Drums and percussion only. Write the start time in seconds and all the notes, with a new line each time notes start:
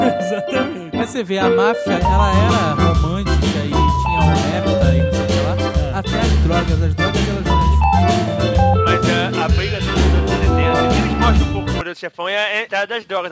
2.01 kick, closed hi-hat
2.33 closed hi-hat
2.48 snare, closed hi-hat
2.79 closed hi-hat
2.94 kick, closed hi-hat
3.26 snare, closed hi-hat
3.42 snare, closed hi-hat
3.73 closed hi-hat
3.88 kick, closed hi-hat
4.20 closed hi-hat
4.35 snare, closed hi-hat
4.66 closed hi-hat
4.81 kick, closed hi-hat
5.13 snare, closed hi-hat
5.28 snare, closed hi-hat
5.59 closed hi-hat
5.74 kick, closed hi-hat
6.06 snare, closed hi-hat
6.21 snare, closed hi-hat
6.53 snare, closed hi-hat
6.68 kick, closed hi-hat
6.99 closed hi-hat
7.14 snare, closed hi-hat
7.45 closed hi-hat
7.61 kick, closed hi-hat
7.93 closed hi-hat
8.08 snare, closed hi-hat
8.39 closed hi-hat
8.55 kick, closed hi-hat
8.87 closed hi-hat
9.02 snare, closed hi-hat
9.33 closed hi-hat
9.49 kick, crash
9.81 snare, closed hi-hat
9.95 snare, closed hi-hat
10.27 snare, closed hi-hat
10.42 kick, closed hi-hat
10.75 closed hi-hat
10.90 snare, closed hi-hat
11.21 closed hi-hat
11.36 kick, closed hi-hat
11.68 snare, closed hi-hat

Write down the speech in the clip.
Exatamente. Aí você vê, a máfia, ela era romântica e tinha omerta e não sei o que lá, Ah. até as drogas. As drogas, elas realmente f***em tudo, né? Mas a, a briga toda dos anos 70, e o que eles mostram um pouco no Poder do Chefão é a entrada das drogas.